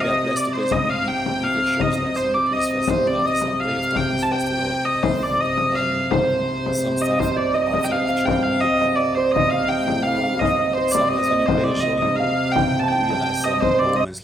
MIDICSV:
0, 0, Header, 1, 5, 480
1, 0, Start_track
1, 0, Tempo, 359066
1, 949, Time_signature, 3, 2, 24, 8
1, 18786, End_track
2, 0, Start_track
2, 0, Title_t, "Harp"
2, 0, Program_c, 0, 46
2, 9377, Note_on_c, 0, 75, 56
2, 9624, Note_on_c, 0, 72, 64
2, 9844, Note_on_c, 0, 74, 54
2, 9924, Note_off_c, 0, 75, 0
2, 10090, Note_on_c, 0, 75, 63
2, 10170, Note_off_c, 0, 74, 0
2, 10321, Note_off_c, 0, 75, 0
2, 10326, Note_on_c, 0, 75, 61
2, 10586, Note_on_c, 0, 77, 67
2, 10807, Note_off_c, 0, 77, 0
2, 10812, Note_on_c, 0, 77, 64
2, 11070, Note_on_c, 0, 79, 70
2, 11292, Note_off_c, 0, 77, 0
2, 11297, Note_on_c, 0, 77, 63
2, 11544, Note_off_c, 0, 75, 0
2, 11549, Note_on_c, 0, 75, 62
2, 11774, Note_off_c, 0, 75, 0
2, 11780, Note_on_c, 0, 75, 65
2, 12023, Note_on_c, 0, 74, 62
2, 12103, Note_off_c, 0, 75, 0
2, 12255, Note_off_c, 0, 72, 0
2, 12260, Note_on_c, 0, 72, 61
2, 12522, Note_on_c, 0, 75, 70
2, 12602, Note_off_c, 0, 74, 0
2, 12743, Note_off_c, 0, 77, 0
2, 12749, Note_on_c, 0, 77, 66
2, 12968, Note_off_c, 0, 79, 0
2, 12973, Note_on_c, 0, 79, 71
2, 13453, Note_off_c, 0, 77, 0
2, 13459, Note_on_c, 0, 77, 75
2, 13676, Note_off_c, 0, 77, 0
2, 13681, Note_on_c, 0, 77, 64
2, 13943, Note_off_c, 0, 75, 0
2, 13948, Note_on_c, 0, 75, 69
2, 14400, Note_off_c, 0, 72, 0
2, 14406, Note_on_c, 0, 72, 65
2, 14641, Note_on_c, 0, 74, 68
2, 14722, Note_off_c, 0, 75, 0
2, 14870, Note_on_c, 0, 75, 69
2, 14950, Note_off_c, 0, 74, 0
2, 15049, Note_off_c, 0, 79, 0
2, 15106, Note_off_c, 0, 75, 0
2, 15111, Note_on_c, 0, 75, 66
2, 15336, Note_off_c, 0, 72, 0
2, 15341, Note_on_c, 0, 72, 66
2, 15804, Note_off_c, 0, 75, 0
2, 15809, Note_on_c, 0, 75, 71
2, 15906, Note_off_c, 0, 77, 0
2, 16066, Note_off_c, 0, 75, 0
2, 16071, Note_on_c, 0, 75, 65
2, 16306, Note_on_c, 0, 77, 73
2, 16789, Note_on_c, 0, 79, 73
2, 17156, Note_on_c, 0, 81, 71
2, 17261, Note_off_c, 0, 79, 0
2, 17266, Note_on_c, 0, 79, 69
2, 17979, Note_off_c, 0, 75, 0
2, 17984, Note_on_c, 0, 75, 69
2, 17987, Note_off_c, 0, 72, 0
2, 18214, Note_on_c, 0, 72, 70
2, 18366, Note_off_c, 0, 72, 0
2, 18371, Note_on_c, 0, 72, 64
2, 18531, Note_off_c, 0, 77, 0
2, 18539, Note_off_c, 0, 72, 0
2, 18544, Note_on_c, 0, 72, 66
2, 18711, Note_off_c, 0, 75, 0
2, 18717, Note_on_c, 0, 75, 71
2, 18786, Note_off_c, 0, 72, 0
2, 18786, Note_off_c, 0, 75, 0
2, 18786, Note_off_c, 0, 79, 0
2, 18786, Note_off_c, 0, 81, 0
2, 18786, End_track
3, 0, Start_track
3, 0, Title_t, "Hurdy-gurdy"
3, 0, Program_c, 1, 110
3, 7, Note_on_c, 1, 75, 79
3, 485, Note_off_c, 1, 75, 0
3, 485, Note_on_c, 1, 74, 78
3, 705, Note_on_c, 1, 72, 68
3, 717, Note_off_c, 1, 74, 0
3, 962, Note_off_c, 1, 72, 0
3, 962, Note_on_c, 1, 75, 74
3, 1198, Note_off_c, 1, 75, 0
3, 1198, Note_on_c, 1, 77, 75
3, 1440, Note_off_c, 1, 77, 0
3, 1440, Note_on_c, 1, 79, 84
3, 1919, Note_off_c, 1, 79, 0
3, 1919, Note_on_c, 1, 77, 82
3, 2414, Note_off_c, 1, 77, 0
3, 2414, Note_on_c, 1, 75, 78
3, 2889, Note_off_c, 1, 75, 0
3, 2889, Note_on_c, 1, 72, 74
3, 3124, Note_off_c, 1, 72, 0
3, 3124, Note_on_c, 1, 74, 64
3, 3378, Note_off_c, 1, 74, 0
3, 3378, Note_on_c, 1, 75, 80
3, 3624, Note_off_c, 1, 75, 0
3, 3624, Note_on_c, 1, 75, 71
3, 3861, Note_off_c, 1, 75, 0
3, 3861, Note_on_c, 1, 72, 76
3, 4106, Note_off_c, 1, 72, 0
3, 4106, Note_on_c, 1, 74, 79
3, 4347, Note_off_c, 1, 74, 0
3, 4347, Note_on_c, 1, 75, 81
3, 4817, Note_off_c, 1, 75, 0
3, 4817, Note_on_c, 1, 77, 84
3, 5303, Note_off_c, 1, 77, 0
3, 5303, Note_on_c, 1, 79, 78
3, 5648, Note_on_c, 1, 81, 86
3, 5654, Note_off_c, 1, 79, 0
3, 5771, Note_off_c, 1, 81, 0
3, 5771, Note_on_c, 1, 79, 95
3, 6484, Note_off_c, 1, 79, 0
3, 6484, Note_on_c, 1, 75, 83
3, 6719, Note_on_c, 1, 72, 77
3, 6726, Note_off_c, 1, 75, 0
3, 6989, Note_off_c, 1, 72, 0
3, 6989, Note_on_c, 1, 74, 84
3, 7228, Note_off_c, 1, 74, 0
3, 7228, Note_on_c, 1, 75, 83
3, 7683, Note_off_c, 1, 75, 0
3, 7683, Note_on_c, 1, 77, 82
3, 8169, Note_off_c, 1, 77, 0
3, 8169, Note_on_c, 1, 72, 68
3, 9376, Note_off_c, 1, 72, 0
3, 9376, Note_on_c, 1, 75, 67
3, 9616, Note_off_c, 1, 75, 0
3, 9616, Note_on_c, 1, 72, 70
3, 9845, Note_off_c, 1, 72, 0
3, 9845, Note_on_c, 1, 74, 78
3, 10079, Note_on_c, 1, 75, 75
3, 10088, Note_off_c, 1, 74, 0
3, 10485, Note_off_c, 1, 75, 0
3, 10485, Note_on_c, 1, 79, 59
3, 10575, Note_off_c, 1, 79, 0
3, 10575, Note_on_c, 1, 77, 73
3, 11033, Note_on_c, 1, 79, 78
3, 11052, Note_off_c, 1, 77, 0
3, 11263, Note_on_c, 1, 77, 76
3, 11264, Note_off_c, 1, 79, 0
3, 11504, Note_off_c, 1, 77, 0
3, 11504, Note_on_c, 1, 75, 83
3, 11971, Note_off_c, 1, 75, 0
3, 11971, Note_on_c, 1, 74, 80
3, 12225, Note_off_c, 1, 74, 0
3, 12225, Note_on_c, 1, 72, 73
3, 12452, Note_on_c, 1, 75, 81
3, 12476, Note_off_c, 1, 72, 0
3, 12699, Note_on_c, 1, 77, 82
3, 12709, Note_off_c, 1, 75, 0
3, 12945, Note_on_c, 1, 79, 92
3, 12953, Note_off_c, 1, 77, 0
3, 13401, Note_on_c, 1, 77, 86
3, 13435, Note_off_c, 1, 79, 0
3, 13888, Note_on_c, 1, 75, 78
3, 13902, Note_off_c, 1, 77, 0
3, 14348, Note_on_c, 1, 72, 76
3, 14385, Note_off_c, 1, 75, 0
3, 14590, Note_on_c, 1, 74, 74
3, 14615, Note_off_c, 1, 72, 0
3, 14818, Note_on_c, 1, 75, 79
3, 14856, Note_off_c, 1, 74, 0
3, 15072, Note_off_c, 1, 75, 0
3, 15072, Note_on_c, 1, 75, 76
3, 15316, Note_off_c, 1, 75, 0
3, 15316, Note_on_c, 1, 72, 67
3, 15558, Note_off_c, 1, 72, 0
3, 15558, Note_on_c, 1, 74, 81
3, 15774, Note_off_c, 1, 74, 0
3, 15774, Note_on_c, 1, 75, 88
3, 16006, Note_off_c, 1, 75, 0
3, 16006, Note_on_c, 1, 75, 70
3, 16255, Note_on_c, 1, 77, 90
3, 16261, Note_off_c, 1, 75, 0
3, 16734, Note_off_c, 1, 77, 0
3, 16734, Note_on_c, 1, 79, 88
3, 17101, Note_on_c, 1, 81, 83
3, 17122, Note_off_c, 1, 79, 0
3, 17217, Note_on_c, 1, 79, 94
3, 17236, Note_off_c, 1, 81, 0
3, 17962, Note_off_c, 1, 79, 0
3, 17962, Note_on_c, 1, 75, 83
3, 18186, Note_on_c, 1, 72, 85
3, 18213, Note_off_c, 1, 75, 0
3, 18435, Note_off_c, 1, 72, 0
3, 18435, Note_on_c, 1, 74, 91
3, 18662, Note_on_c, 1, 75, 87
3, 18688, Note_off_c, 1, 74, 0
3, 18786, Note_off_c, 1, 75, 0
3, 18786, End_track
4, 0, Start_track
4, 0, Title_t, "Harmonium"
4, 0, Program_c, 2, 20
4, 0, Note_on_c, 2, 48, 64
4, 3816, Note_off_c, 2, 48, 0
4, 3836, Note_on_c, 2, 48, 68
4, 9602, Note_off_c, 2, 48, 0
4, 9622, Note_on_c, 2, 48, 68
4, 15373, Note_off_c, 2, 48, 0
4, 15393, Note_on_c, 2, 48, 67
4, 18786, Note_off_c, 2, 48, 0
4, 18786, End_track
5, 0, Start_track
5, 0, Title_t, "Frame drum"
5, 471, Note_on_c, 9, 64, 25
5, 605, Note_off_c, 9, 64, 0
5, 952, Note_on_c, 9, 64, 70
5, 1086, Note_off_c, 9, 64, 0
5, 1439, Note_on_c, 9, 64, 22
5, 1572, Note_off_c, 9, 64, 0
5, 1687, Note_on_c, 9, 64, 56
5, 1820, Note_off_c, 9, 64, 0
5, 1938, Note_on_c, 9, 64, 23
5, 2072, Note_off_c, 9, 64, 0
5, 2402, Note_on_c, 9, 64, 68
5, 2536, Note_off_c, 9, 64, 0
5, 2871, Note_on_c, 9, 64, 24
5, 3005, Note_off_c, 9, 64, 0
5, 3843, Note_on_c, 9, 64, 71
5, 3977, Note_off_c, 9, 64, 0
5, 4328, Note_on_c, 9, 64, 22
5, 4461, Note_off_c, 9, 64, 0
5, 4565, Note_on_c, 9, 64, 54
5, 4699, Note_off_c, 9, 64, 0
5, 4814, Note_on_c, 9, 64, 23
5, 4948, Note_off_c, 9, 64, 0
5, 5286, Note_on_c, 9, 64, 63
5, 5419, Note_off_c, 9, 64, 0
5, 5780, Note_on_c, 9, 64, 24
5, 5914, Note_off_c, 9, 64, 0
5, 6239, Note_on_c, 9, 64, 25
5, 6373, Note_off_c, 9, 64, 0
5, 6725, Note_on_c, 9, 64, 80
5, 6858, Note_off_c, 9, 64, 0
5, 7208, Note_on_c, 9, 64, 27
5, 7342, Note_off_c, 9, 64, 0
5, 7453, Note_on_c, 9, 64, 56
5, 7587, Note_off_c, 9, 64, 0
5, 7690, Note_on_c, 9, 64, 25
5, 7824, Note_off_c, 9, 64, 0
5, 8171, Note_on_c, 9, 64, 77
5, 8304, Note_off_c, 9, 64, 0
5, 8662, Note_on_c, 9, 64, 24
5, 8796, Note_off_c, 9, 64, 0
5, 8906, Note_on_c, 9, 64, 59
5, 9039, Note_off_c, 9, 64, 0
5, 9140, Note_on_c, 9, 64, 25
5, 9274, Note_off_c, 9, 64, 0
5, 9622, Note_on_c, 9, 64, 72
5, 9756, Note_off_c, 9, 64, 0
5, 10106, Note_on_c, 9, 64, 26
5, 10240, Note_off_c, 9, 64, 0
5, 10342, Note_on_c, 9, 64, 60
5, 10476, Note_off_c, 9, 64, 0
5, 10583, Note_on_c, 9, 64, 26
5, 10717, Note_off_c, 9, 64, 0
5, 11060, Note_on_c, 9, 64, 74
5, 11193, Note_off_c, 9, 64, 0
5, 11534, Note_on_c, 9, 64, 22
5, 11668, Note_off_c, 9, 64, 0
5, 11781, Note_on_c, 9, 64, 53
5, 11914, Note_off_c, 9, 64, 0
5, 12037, Note_on_c, 9, 64, 23
5, 12170, Note_off_c, 9, 64, 0
5, 12510, Note_on_c, 9, 64, 69
5, 12644, Note_off_c, 9, 64, 0
5, 12976, Note_on_c, 9, 64, 23
5, 13109, Note_off_c, 9, 64, 0
5, 13206, Note_on_c, 9, 64, 59
5, 13339, Note_off_c, 9, 64, 0
5, 13449, Note_on_c, 9, 64, 24
5, 13582, Note_off_c, 9, 64, 0
5, 13919, Note_on_c, 9, 64, 74
5, 14052, Note_off_c, 9, 64, 0
5, 14397, Note_on_c, 9, 64, 24
5, 14530, Note_off_c, 9, 64, 0
5, 14634, Note_on_c, 9, 64, 68
5, 14768, Note_off_c, 9, 64, 0
5, 14885, Note_on_c, 9, 64, 28
5, 15019, Note_off_c, 9, 64, 0
5, 15118, Note_on_c, 9, 64, 25
5, 15252, Note_off_c, 9, 64, 0
5, 15348, Note_on_c, 9, 64, 81
5, 15481, Note_off_c, 9, 64, 0
5, 15839, Note_on_c, 9, 64, 25
5, 15972, Note_off_c, 9, 64, 0
5, 16072, Note_on_c, 9, 64, 63
5, 16206, Note_off_c, 9, 64, 0
5, 16321, Note_on_c, 9, 64, 25
5, 16455, Note_off_c, 9, 64, 0
5, 16786, Note_on_c, 9, 64, 72
5, 16919, Note_off_c, 9, 64, 0
5, 17275, Note_on_c, 9, 64, 23
5, 17408, Note_off_c, 9, 64, 0
5, 17518, Note_on_c, 9, 64, 59
5, 17652, Note_off_c, 9, 64, 0
5, 17752, Note_on_c, 9, 64, 23
5, 17886, Note_off_c, 9, 64, 0
5, 18211, Note_on_c, 9, 64, 66
5, 18344, Note_off_c, 9, 64, 0
5, 18700, Note_on_c, 9, 64, 24
5, 18786, Note_off_c, 9, 64, 0
5, 18786, End_track
0, 0, End_of_file